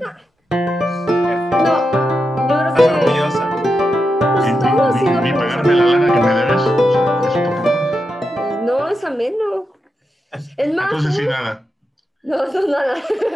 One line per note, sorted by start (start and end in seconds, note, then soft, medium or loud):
0.51 1.70 F3 medium
0.67 1.86 C5 medium
0.81 1.52 D5 medium
1.07 1.60 F4 medium
1.07 2.39 A4 medium
1.24 1.71 F4 medium
1.52 2.37 C4 medium
1.52 2.63 D5 medium
1.59 1.65 D5 medium
1.65 2.09 E4 medium
1.65 2.78 C5 medium
1.93 2.84 C3 medium
1.93 2.49 D4 medium
2.09 2.84 E4 medium
2.37 3.79 C4 medium
2.49 4.17 D4 medium
2.78 3.98 F3 medium
2.78 2.84 B4 medium
2.94 4.12 C5 medium
3.01 3.08 B4 medium
3.06 3.56 A4 medium
3.06 3.79 D5 medium
3.35 4.66 A4 medium
3.51 3.99 F4 medium
3.57 3.64 A4 medium
3.64 4.75 G4 medium
3.79 4.64 C4 medium
3.79 4.90 D5 medium
3.93 4.36 E4 medium
4.21 5.12 C3 medium
4.21 4.77 D4 medium
4.36 5.12 E4 medium
4.64 6.08 C4 medium
4.78 6.46 D4 medium
5.06 6.27 F3 medium
5.22 6.41 C5 medium
5.35 6.08 D5 medium
5.64 6.17 F4 medium
5.64 6.96 A4 medium
5.79 6.27 F4 medium
6.08 6.94 C4 medium
6.08 7.20 D5 medium
6.16 6.22 D5 medium
6.21 6.65 E4 medium
6.21 6.68 C5 medium
6.49 7.41 C3 medium
6.49 7.06 D4 medium
6.66 7.41 E4 medium
6.66 6.78 A4 medium
6.78 7.20 B4 medium
6.94 8.36 C4 medium
7.07 8.74 D4 medium
7.23 7.65 C5 medium
7.35 8.56 F3 medium
7.51 8.70 C5 medium
7.64 8.36 D5 medium
7.64 8.21 D5 medium
7.93 9.25 A4 medium
8.09 8.56 F4 medium
8.22 9.32 E5 medium
8.36 9.23 C4 medium
8.36 9.47 D5 medium
8.50 8.94 E4 medium
8.79 9.70 C3 medium
8.79 9.37 D4 medium
8.95 10.51 E4 medium
9.24 11.04 C4 medium
9.37 11.05 D4 medium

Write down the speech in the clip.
No. Perfecto. No, yo creo Estás orgullosa. Pues todo ha sido ni, pagarme la lana que me debes, o sea, eso tampoco. Ay, no, es ameno. Es más. Entonces sí, nada. No, no, nada.